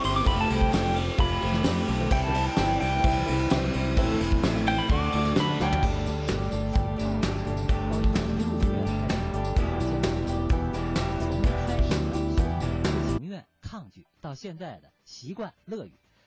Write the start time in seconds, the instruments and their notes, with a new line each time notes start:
Already playing: clean electric guitar G3, upright piano G4 C5 E5
0.02 fingered electric bass G1, twelve-string acoustic guitar C4 E4 G4, pedal steel guitar C6, ride
0.16 pedal steel guitar D6
0.24 fingered electric bass F1, twelve-string acoustic guitar F3 A3 C4 G4, upright piano G4 A4 F5, pedal steel guitar B5, kick, ride
0.30 clean electric guitar C4 G4
0.41 pedal steel guitar A5
0.48 fingered electric bass C2, twelve-string acoustic guitar A3 C4 G4, ride
0.52 clean electric guitar A3, pedal steel guitar G5
0.61 kick
0.70 fingered electric bass F1, twelve-string acoustic guitar F3 A3 C4 G4, pedal steel guitar G5, snare, ride, tambourine
0.75 clean electric guitar A3 C4 G4
0.96 twelve-string acoustic guitar A3 C4 G4, ride
1.17 fingered electric bass F1, twelve-string acoustic guitar F3 A3 C4 G4, upright piano G4 A4 F5, pedal steel guitar B5, kick, ride
1.41 fingered electric bass F1, twelve-string acoustic guitar A3 C4 G4, ride
1.47 clean electric guitar F3
1.53 snare
1.63 fingered electric bass F2, twelve-string acoustic guitar F3 A3 C4 G4, snare, ride, tambourine
1.69 clean electric guitar G4
1.87 fingered electric bass B1, twelve-string acoustic guitar A3 C4 G4, ride
2.10 fingered electric bass C2, twelve-string acoustic guitar C3 E3 G3 C4 E4, upright piano G4 C5 E5, pedal steel guitar G5, kick, crash
2.24 pedal steel guitar A5
2.34 twelve-string acoustic guitar G3 C4 E4, ride
2.48 pedal steel guitar G5
2.56 fingered electric bass G1, twelve-string acoustic guitar C3 E3 G3 C4 E4, snare, ride, tambourine
2.81 fingered electric bass C2, twelve-string acoustic guitar G3 C4 E4, pedal steel guitar G5, ride
3.03 fingered electric bass C2, twelve-string acoustic guitar E3 G3 C4 E4, upright piano G4 C5 E5, kick, ride
3.26 fingered electric bass C2, clean electric guitar C3 E3, twelve-string acoustic guitar G3 C4 E4, ride
3.39 snare
3.50 fingered electric bass C2, twelve-string acoustic guitar C3 E3 G3 C4 E4, snare, ride, tambourine
3.74 fingered electric bass C2, twelve-string acoustic guitar G3 C4 E4, ride
3.97 fingered electric bass A1, twelve-string acoustic guitar A2 E3 A3 C4 E4, upright piano A4 C5 E5, kick, ride
4.20 fingered electric bass E1, twelve-string acoustic guitar A3 C4 E4, ride
4.32 kick
4.43 fingered electric bass A1, twelve-string acoustic guitar A2 E3 A3 C4 E4, snare, ride, tambourine
4.66 twelve-string acoustic guitar A3 C4 E4, pedal steel guitar G5, ride
4.78 pedal steel guitar B5
4.89 fingered electric bass D2, twelve-string acoustic guitar D3 A3 D4 F#4, upright piano A4 D5, pedal steel guitar D6, kick, ride
4.93 upright piano F#5
5.12 fingered electric bass D2, twelve-string acoustic guitar A3 D4 F#4, ride
5.17 clean electric guitar D3
5.25 snare
5.36 twelve-string acoustic guitar D3 A3 D4 F#4, fingered electric bass D3, snare, ride, tambourine
5.40 pedal steel guitar B5
5.60 fingered electric bass D2, twelve-string acoustic guitar A3 D4 F#4, pedal steel guitar G5, snare
5.72 floor tom
5.83 fingered electric bass G1, twelve-string acoustic guitar G3 A3 D4 G4, kick, crash, tambourine
6.05 fingered electric bass D2, twelve-string acoustic guitar A3 D4 G4, closed hi-hat, tambourine
6.27 fingered electric bass G1, twelve-string acoustic guitar G3 A3 D4 G4, snare, closed hi-hat, tambourine
6.40 tambourine
6.51 fingered electric bass G1, twelve-string acoustic guitar A3 D4 G4, closed hi-hat, tambourine
6.73 fingered electric bass G1, twelve-string acoustic guitar G3 A3 D4 G4, kick, closed hi-hat
6.96 fingered electric bass G1, twelve-string acoustic guitar A3 D4 G4, closed hi-hat, tambourine
7.02 clean electric guitar G3
7.11 tambourine
7.22 fingered electric bass G1, twelve-string acoustic guitar G3 A3 D4 G4, snare, closed hi-hat, tambourine
7.35 tambourine
7.45 fingered electric bass G1, twelve-string acoustic guitar A3 D4 G4, closed hi-hat
7.57 tambourine
7.69 fingered electric bass G1, twelve-string acoustic guitar G3 A3 D4 G4, kick, closed hi-hat, tambourine
7.91 twelve-string acoustic guitar A3 D4 G4, closed hi-hat, tambourine
8.04 kick, tambourine
8.13 fingered electric bass E1, twelve-string acoustic guitar G3 A3 D4 G4, snare, closed hi-hat, tambourine
8.28 tambourine
8.37 fingered electric bass E2, twelve-string acoustic guitar A3 D4 G4, closed hi-hat, tambourine
8.60 fingered electric bass G2, twelve-string acoustic guitar G3 A3 D4 G4, kick, closed hi-hat
8.82 fingered electric bass G1, twelve-string acoustic guitar A3 D4 G4, closed hi-hat
8.87 clean electric guitar G3, tambourine
8.99 tambourine
9.08 fingered electric bass E1, twelve-string acoustic guitar G3 A3 D4 G4, snare, closed hi-hat, tambourine
9.22 tambourine
9.33 fingered electric bass G1, twelve-string acoustic guitar A3 D4 G4, closed hi-hat
9.45 tambourine
9.56 fingered electric bass E1, twelve-string acoustic guitar E2 B2 E3 G3 E4 G4, kick, closed hi-hat, tambourine
9.80 fingered electric bass B1, twelve-string acoustic guitar E3 G3 E4 G4, closed hi-hat, tambourine
9.92 tambourine
10.03 fingered electric bass E1, twelve-string acoustic guitar E3 G3 E4 G4, snare, closed hi-hat, tambourine
10.16 tambourine
10.27 fingered electric bass E1, twelve-string acoustic guitar E3 G3 E4 G4, closed hi-hat, tambourine
10.49 fingered electric bass E1, twelve-string acoustic guitar E2 B2 E3 G3 E4 G4, kick, closed hi-hat
10.73 fingered electric bass E1, twelve-string acoustic guitar E3 G3 E4 G4, closed hi-hat, tambourine
10.77 clean electric guitar E2 B2
10.86 tambourine
10.95 fingered electric bass E1, clean electric guitar E2 B2, twelve-string acoustic guitar E3 G3 E4, snare, closed hi-hat, tambourine
10.99 twelve-string acoustic guitar G4
11.08 tambourine
11.20 fingered electric bass E1, twelve-string acoustic guitar E3 G3 E4 G4, closed hi-hat
11.32 tambourine
11.44 fingered electric bass E1, twelve-string acoustic guitar E2 B2 E3 G3 E4 G4, kick, closed hi-hat, tambourine
11.57 tambourine
11.67 twelve-string acoustic guitar E3 G3 E4 G4, closed hi-hat, tambourine
11.79 kick
11.89 fingered electric bass D2, twelve-string acoustic guitar E3 G3 E4 G4, snare, closed hi-hat, tambourine
12.13 fingered electric bass D2, twelve-string acoustic guitar E3 G3 E4 G4, closed hi-hat, tambourine
12.37 fingered electric bass E2, twelve-string acoustic guitar E2 B2 E3 G3 E4 G4, kick, closed hi-hat, tambourine
12.49 tambourine
12.60 fingered electric bass E1, clean electric guitar B2, twelve-string acoustic guitar G3 E4 G4, closed hi-hat, tambourine
12.64 clean electric guitar E2, twelve-string acoustic guitar E3
12.84 fingered electric bass D2, clean electric guitar E2 B2, twelve-string acoustic guitar E3 G3 E4 G4, snare, closed hi-hat, tambourine
13.08 fingered electric bass A1, twelve-string acoustic guitar E3 G3 E4 G4, closed hi-hat, tambourine